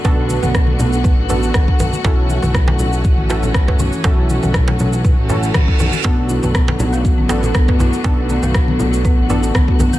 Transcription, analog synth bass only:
X:1
M:4/4
L:1/16
Q:"Swing 16ths" 1/4=120
K:Bm
V:1 name="Analog synth bass" clef=bass
B,,,3 B,,,3 B,,,3 A,,,3 B,,, z B,,, z | B,,,3 B,,,3 B,,,3 A,,,3 B,,, z B,,, z | B,,,3 B,,,3 B,,,3 A,,,3 A,,, z B,,, z | B,,,3 B,,,3 B,,,3 A,,,3 B,,, z B,,, z |
B,,,3 B,,,3 B,,,3 A,,,3 B,,, z B,,, z |]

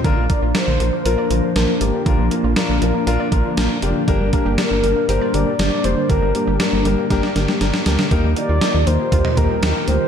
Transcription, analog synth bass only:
X:1
M:4/4
L:1/16
Q:1/4=119
K:Gphr
V:1 name="Analog synth bass" clef=bass
B,,, B,,, z B,,, z B,,, B,,, z B,,, z B,,, z B,,, z A,,, z | B,,, B,,, z B,,, z B,,, B,,, z B,,, z B,,, z B,,, z F,,, z | G,,, G,,, z G,,, z G,,, G,,, z G,,, z G,,, z G,,, z F,,, z | G,,, G,,, z G,,, z G,,, G,,, z G,,, z G,,, z G,,, z D,, z |
E,, E,, z E,, z E,, E,, z E,, z E,, z E,, z D,, z |]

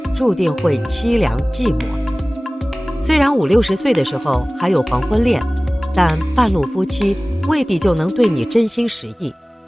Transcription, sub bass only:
X:1
M:4/4
L:1/8
Q:"Swing 16ths" 1/4=112
K:C#m
V:1 name="Sub bass" clef=bass
G,,, z G,, ^B,,, G,,,4 | A,,, z E,,, C,, z4 | C,, z G,,, F,, C,,4 | C,, z G,,, F,, z4 |]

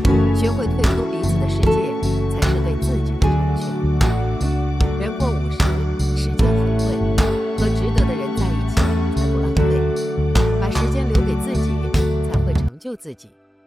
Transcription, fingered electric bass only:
X:1
M:4/4
L:1/16
Q:"Swing 16ths" 1/4=76
K:F#m
V:1 name="Fingered electric bass" clef=bass
F,,,3 E,,,2 z F,,,3 z F,,,2 C,,2 C,,2 | D,,2 z D,, A,,,2 C,,4 D,,2 D,,2 C,,2 | A,,,3 =G,,,2 z A,,,3 z A,,,2 E,,2 C,,2 | D,,2 z D,, A,,,2 C,,4 D,,2 D,,2 C,,2 |]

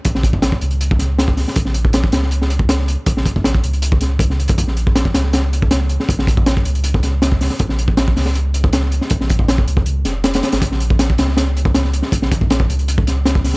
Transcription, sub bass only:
X:1
M:4/4
L:1/16
Q:1/4=159
K:Bbm
V:1 name="Sub bass" clef=bass
B,,,6 D,,8- D,, z | B,,,6 D,,8- D,, z | B,,,6 D,,8- D,, z | B,,,6 D,,8- D,, z |
B,,,6 D,,8- D,, z | B,,,6 D,,8- D,, z | B,,,6 D,,4 F,,,4 z A,,, | B,,,6 D,,8- D,, z |
B,,,6 D,,8- D,, z |]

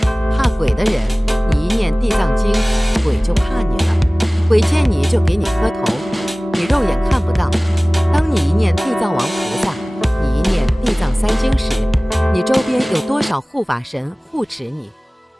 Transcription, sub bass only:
X:1
M:4/4
L:1/16
Q:"Swing 16ths" 1/4=72
K:Em
V:1 name="Sub bass" clef=bass
A,,,2 E,,,8 E,,,4 C,, E,,, | E,,,2 E,,8 A,,, z4 z | E,,,2 E,,8 z6 | A,,,2 E,,,8 ^D,, z4 z |]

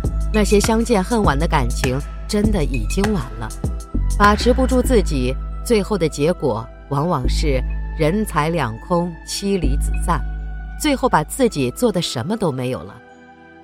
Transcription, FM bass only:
X:1
M:4/4
L:1/16
Q:"Swing 16ths" 1/4=100
K:F#
V:1 name="FM bass" clef=bass
G,,,8 G,,,8 | F,,,8 z2 F,,,2 C,, A,,,3 | G,,,16 | G,,,16 |
G,,,16 |]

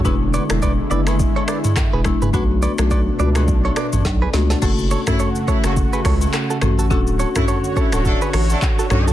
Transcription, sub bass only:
X:1
M:4/4
L:1/16
Q:"Swing 16ths" 1/4=105
K:F#m
V:1 name="Sub bass" clef=bass
E,,,3 E,,,3 F,,,3 z4 E,,,2 F,,, | B,,,3 B,,,3 C,,2 B,,,2 z A,,, B,,,2 C,,2 | F,,,3 z4 F,,,2 z C,,2 z2 A,,,2 | D,,,3 z4 D,,,2 z A,,,2 z2 B,,,2 |]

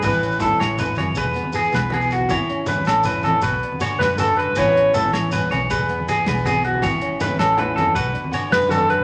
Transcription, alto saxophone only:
X:1
M:12/8
L:1/8
Q:3/8=106
K:A
V:1 name="Alto saxophone"
B2 z8 z2 | z8 z B A B | c2 z8 z2 | z8 z B A B |]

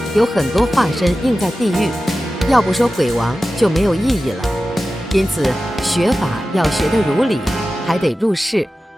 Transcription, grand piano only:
X:1
M:4/4
L:1/16
Q:"Swing 16ths" 1/4=89
K:Bbdor
V:1 name="Grand piano"
[F,B,EG]4- [F,B,EG] z4 z [F,B,EF]4 [F,B,DB]2- | [F,B,DB]4- [F,B,DB] z4 z [F,B,DB]4- [F,B,DB] z | [F,A,CA]2 [F,A,CA]2 [F,A,CA]2 z [F,A,CA] [F,A,CA]2 z2 [F,A,CA]2 z2 |]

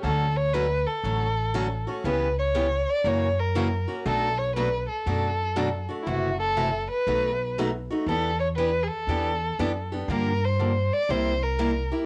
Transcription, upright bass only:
X:1
M:4/4
L:1/8
Q:"Swing" 1/4=119
K:D
V:1 name="Upright bass" clef=bass
D,,4 A,,,4 | C,,4 F,,4 | B,,,4 F,,4 | F,,,4 B,,,4 |
E,,4 E,,2 F,,2 | G,,4 =C,,4 |]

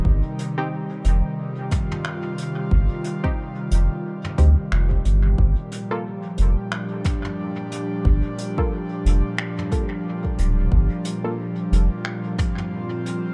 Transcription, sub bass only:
X:1
M:4/4
L:1/8
Q:"Swing 16ths" 1/4=90
K:Gm
V:1 name="Sub bass" clef=bass
G,,, z2 F,,, z4 | G,,, z2 F,,, z D,, F,,, G,,, | G,,, z2 F,,, z4 | G,,, z2 F,,, z3 D,,, |
G,,, z2 F,,, z4 |]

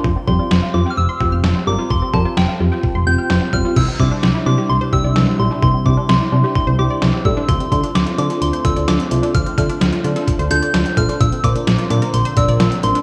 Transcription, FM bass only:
X:1
M:4/4
L:1/16
Q:1/4=129
K:Cmix
V:1 name="FM bass" clef=bass
F,,, z F,, z F,,, z F,, z F,,, z F,,, F,,, F,,, z G,,, z | F,,, z F,, z F,,, z F,, z2 F,,, F,,, z F,,, z E,,, z | C,, z C, z C,, z C, z C,, z C,, C,, C,, z B,,, z | C,, z C, z C,, z C, z2 C,, C,, z C,, z A,,, z |
D,, z D, z D,, z D, z D,, z D,, D,, D,, z C,, z | D,, z D, z D,, z D, z2 D,, D,, z D,, z B,,, z | B,,, z B,, z B,,, z B,, z B,,, z B,,, B,,, B,,, z A,,, z |]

